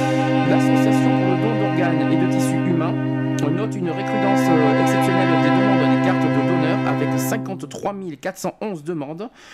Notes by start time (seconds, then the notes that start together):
Already playing: C3 C4 D#4 C5
3.88 C3 C4 E4 C5